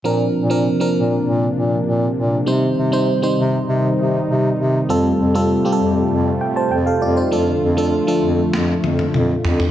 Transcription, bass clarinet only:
\new Staff \with { instrumentName = "Bass clarinet" } { \clef bass \time 4/4 \key bes \major \tempo 4 = 99 bes,8 bes,8. r16 bes,8 bes,8 bes,8 bes,8 bes,8 | c8 c8. r16 c8 c8 c8 c8 c8 | f,8 f,8. r16 f,8 f,8 r8 f,8 f,8 | f,8 f,8. r16 f,8 f,8 f,8 f,8 f,8 | }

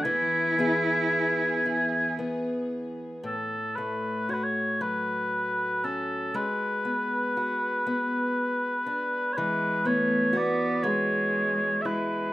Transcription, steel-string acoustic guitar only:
\new Staff \with { instrumentName = "Steel-string acoustic guitar" } { \time 6/8 \key a \major \tempo 4. = 39 e8 <b e' gis'>4 e'8 b4 | a,8 a8 fis'8 fis4 cis'8 | gis8 b8 fis'8 b4 d'8 | e8 b8 fis'8 gis4 e'8 | }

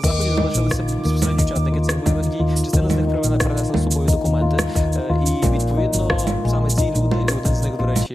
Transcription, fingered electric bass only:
\new Staff \with { instrumentName = "Fingered electric bass" } { \clef bass \time 4/4 \key ees \major \tempo 4 = 89 ees,8 r16 bes,,8 r16 ees,8 r16 ees,8 r16 ees,16 r16 ees,16 r16 | ees,8 r16 bes,,8 r16 ees,8 r16 ees,8 r16 ees,16 r16 ees,16 r16 | bes,,8 r16 aes,,8 r16 bes,,8 r16 bes,,8 r16 bes,,16 r16 bes,,16 r16 | }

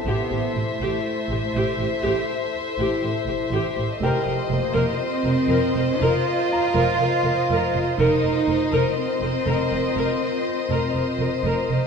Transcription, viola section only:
\new Staff \with { instrumentName = "Viola section" } { \time 4/4 \key f \minor \tempo 4 = 61 g'16 g'16 g'16 g'16 r16 g'16 g'16 g'16 g'16 r8 g'16 g'16 g'16 g'16 g'16 | bes'16 bes'16 bes'16 bes'16 r16 bes'16 bes'16 bes'16 bes'16 r8 bes'16 bes'16 bes'16 bes'16 bes'16 | bes'16 bes'16 bes'16 bes'16 r16 bes'16 bes'16 bes'16 bes'16 r8 bes'16 bes'16 bes'16 bes'16 bes'16 | }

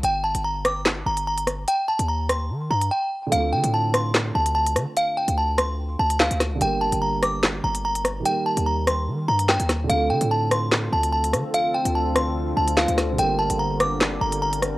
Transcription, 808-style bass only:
\new Staff \with { instrumentName = "808-style bass" } { \clef bass \time 4/4 \key d \phrygian \tempo 4 = 146 g,,8. g,,4.~ g,,16 g,,4. | r8. ees,4~ ees,16 ees8 g,8 r4 | d,8 d16 a,4.~ a,16 d,4 d16 r16 | r8. d,4.~ d,16 d,8. d,8 c,16 |
g,,8. g,,4.~ g,,16 g,,4. | r8. ees,4~ ees,16 ees8 g,8. ees,8. | d,8 d16 a,4.~ a,16 d,4 d16 r16 | r8. d,4.~ d,16 d,8. d,8 c,16 |
g,,8. g,,4.~ g,,16 g,,4. | }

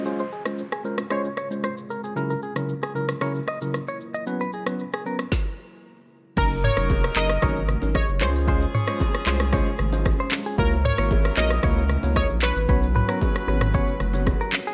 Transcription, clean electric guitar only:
\new Staff \with { instrumentName = "Clean electric guitar" } { \time 4/4 \key ges \lydian \tempo 4 = 114 r16 c''16 aes'16 r8 aes'16 bes'16 r16 c''16 r16 des''16 r16 c''16 r16 bes'16 aes'16 | r16 bes'16 aes'16 r8 aes'16 bes'16 r16 des''16 r16 ees''16 r8 des''16 r16 ees''16 | r16 ces''16 aes'16 r8 aes'16 bes'16 r2 r16 | bes'16 r16 des''16 des''16 r8 bes'16 r16 des''8 r8 ees''16 r16 des''16 r16 |
c''16 r16 des''16 des''16 r8 c''16 r16 des''8 r8. c''16 r16 aes'16 | bes'16 r16 des''16 des''16 r8 bes'16 r16 des''8 r8 ees''16 r16 des''16 r16 | ces''16 r16 ces''16 bes'16 r8 ces''16 r16 des''8 r8. bes'16 r16 aes'16 | }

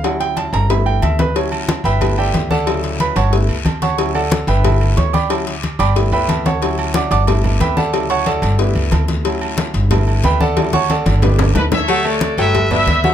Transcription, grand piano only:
<<
  \new Staff \with { instrumentName = "Grand piano" } { \time 4/4 \key g \lydian \tempo 4 = 182 fis''8 g''8 a''8 bes''8 b''8 g''8 e''8 b'8 | cis''8 r4 <b' e'' g'' b''>4 <g' d'' e'' g''>4 <a' d'' fis'' a''>8~ | <a' d'' fis'' a''>4 <b' b''>8 <cis'' fis'' a'' cis'''>8 r4. <cis'' fis'' a'' cis'''>8~ | <cis'' fis'' a'' cis'''>8 <a' d'' fis'' a''>4 <b' e'' g'' b''>4. <cis'' cis'''>8 <d'' g'' b'' d'''>8 |
r4. <d'' g'' b'' d'''>4 <b' e'' g'' b''>4 <cis'' fis'' a'' cis'''>8~ | <cis'' fis'' a'' cis'''>4 <d'' fis'' a'' d'''>8 <d'' fis'' a'' d'''>8 r4 <b' e'' g'' b''>8 <a' d'' fis'' a''>8~ | <a' d'' fis'' a''>8 <cis'' fis'' a'' cis'''>8 <a' d'' fis'' a''>4 <d' g' b' d''>4 r4 | r2. <b' e'' g'' b''>8 <a' d'' fis'' a''>8~ |
<a' d'' fis'' a''>8 <cis'' fis'' a'' cis'''>8 <a' d'' fis'' a''>4 <d' g' b' d''>4 r4 | <fis fis' fis''>8 <a a'>4 <a a' g''>4 <b b' d''>4 <fis fis' fis''>8 | }
  \new Staff \with { instrumentName = "Grand piano" } { \time 4/4 \key g \lydian <fis cis' e'>2 <a b e'>4. r8 | <fis cis' e'>2 <a b e'>4. r8 | <cis fis e'>2 <a b e'>8 r4. | <fis cis' e'>8 r4. <a b e'>4. r8 |
<fis cis' e'>8 r4. <a b e'>4. r8 | <fis cis' e'>2 <a b e'>4. r8 | <cis fis e'>2 <a b e'>2 | <fis cis' e'>2 <a b e'>2 |
<fis cis' e'>8 r4. <a b e'>4. r8 | r1 | }
>>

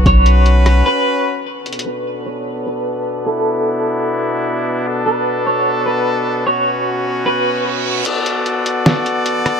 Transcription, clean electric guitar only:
\new Staff \with { instrumentName = "Clean electric guitar" } { \time 4/4 \key b \minor \tempo 4 = 150 cis''2 b'4 r4 | r8 b'4 cis''4 b'4. | a'2. r4 | r8 b'4 cis''4 b'4. |
cis''2 b'4 r4 | r1 | }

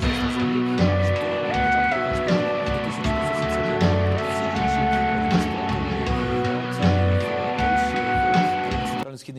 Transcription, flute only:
\new Staff \with { instrumentName = "Flute" } { \time 4/4 \key b \minor \tempo 4 = 79 r4 d''4 fis''8 e''8 d''8. r16 | e''4 d''8 e''8 fis''4. r8 | r4 d''4 fis''8 fis''4 r8 | }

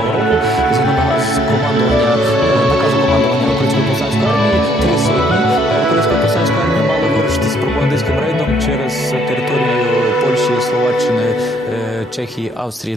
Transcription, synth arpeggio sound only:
\new Staff \with { instrumentName = "Synth arpeggio sound" } { \clef bass \time 4/4 \key b \minor \tempo 4 = 114 a,16 a,16 e,16 a,16 cis,16 a,16 a,16 e,16 a,16 a,16 cis,16 a,16 a,16 a,16 cis,16 a,16 | a,16 a,16 e,16 a,16 cis,16 a,16 a,16 e,16 a,16 a,16 cis,16 a,16 a,16 a,16 cis,16 a,16 | a,16 a,16 e,16 a,16 cis,16 a,16 a,16 e,16 a,16 a,16 cis,16 a,16 a,16 a,16 cis,16 a,16 | a,16 a,16 e,16 a,16 cis,16 a,16 a,16 e,16 a,16 a,16 cis,16 cis16 a,16 e,16 g,16 e16 |
b,,8 r2. r8 | r1 | }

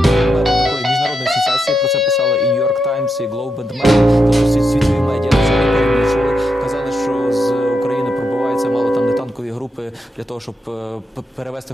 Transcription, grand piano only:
\new Staff \with { instrumentName = "Grand piano" } { \time 12/8 \key a \mixolydian \tempo 4. = 39 <cis' e' g' b'>4 r2. r8 <d' f' aes' c''>4. | <cis' e' g' b'>1. | }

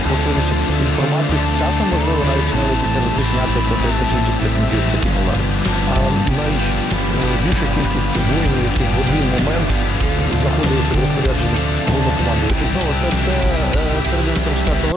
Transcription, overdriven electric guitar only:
\new Staff \with { instrumentName = "Overdriven electric guitar" } { \time 4/4 \key g \mixolydian \tempo 4 = 96 <d f a d'>4 <d f a d'>4 <d f a d'>8 <f a d'>4 <f a d'>8 | <a, e a c' e'>4 <e a c' e'>4 <a, e a c' e'>8 <a c' e'>4 <a c' e'>8 | <g, d f b d'>4 <d f b d'>4 <g, d f b d'>8 <f b d'>4 <f b d'>8 | <g, d f b d'>4 <d f b d'>4 <g, d f b d'>8 <f b d'>4 <f b d'>8 |
<d f a d'>4 <d f a d'>4 <d f a d'>8 <f a d'>4 <f a d'>8 | <c g c' e'>4 <c g c' e'>4 <c g c' e'>8 <g c' e'>4 <g c' e'>8 | }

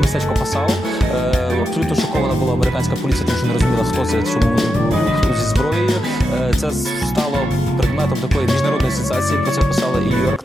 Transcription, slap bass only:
\new Staff \with { instrumentName = "Slap bass" } { \clef bass \time 4/4 \key fis \phrygian \tempo 4 = 92 fis,,8 r16 fis,8 r16 a,,8 f,8 r16 ees,16 r16 c,16 g,,16 f,,16 | e,,8 r16 e,8 r16 b,,8 e,8 r16 e,,16 r16 e,,16 e,,16 fis,,16 | gis,,8 r16 gis,8 r16 b,,8 cis,8 r16 b,,16 r16 a,,16 fis,,16 eis,,16 | fis,,8 r16 fis,8 r16 cis,8 fis,8 r16 fis,,16 r16 fis,,16 fis,,16 g,,16 | }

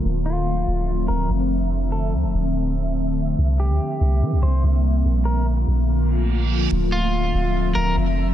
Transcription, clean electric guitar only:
\new Staff \with { instrumentName = "Clean electric guitar" } { \time 4/4 \key d \minor \tempo 4 = 144 r8 f'2 bes'8 r4 | r8 a'8 r2. | r8 g'2 c''8 r4 | r8 bes'8 r2. |
r8 f'2 bes'8 r4 | }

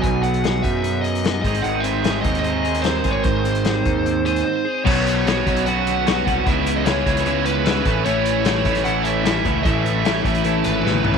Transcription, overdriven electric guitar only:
\new Staff \with { instrumentName = "Overdriven electric guitar" } { \time 4/4 \key b \mixolydian \tempo 4 = 150 <b, fis b dis' fis'>2.~ <b, fis b dis' fis'>8 <gis, dis gis bis dis' gis'>8~ | <gis, dis gis bis dis' gis'>1~ | <gis, dis gis bis dis' gis'>2.~ <gis, dis gis bis dis' gis'>8 r8 | <b, fis b cis' fis'>4 <b, fis b cis' fis'>8 <b, fis b cis' fis'>8 <b, fis b cis' fis'>4 <b, fis b cis' fis'>8 <b, fis b cis' fis'>8 |
<cis e gis cis' e'>4 <cis e gis cis' e'>8 <cis e gis cis' e'>8 <cis e gis cis' e'>4 <cis e gis cis' e'>8 <a, e a cis' e'>8 | <a, e a cis' e'>4 <a, e a cis' e'>8 <a, e a cis' e'>8 <a, e a cis' e'>4 <a, e a cis' e'>8 <a, e a cis' e'>8 | <a, e a cis' e'>4 <a, e a cis' e'>8 <a, e a cis' e'>8 <a, e a cis' e'>4 <a, e a cis' e'>8 <a, e a cis' e'>8 | }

